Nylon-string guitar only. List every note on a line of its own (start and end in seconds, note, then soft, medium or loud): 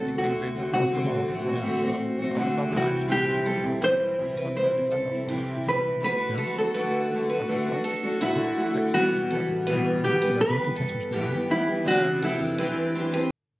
0.00 0.18 A4 medium
0.18 0.72 F#4 medium
0.74 2.15 F#4 medium
2.77 3.09 F#4 medium
3.12 3.83 G4 medium
3.84 4.52 C5 loud
4.57 5.25 C5 medium
5.68 6.03 B4 medium
6.04 6.58 B4 loud
6.58 8.00 A4 medium
8.22 8.94 E4 medium
8.94 10.04 F#4 loud
10.04 10.42 G4 medium
10.41 11.46 B4 loud
11.51 11.84 E4 medium
11.88 12.24 F#4 loud
12.25 13.29 E4 medium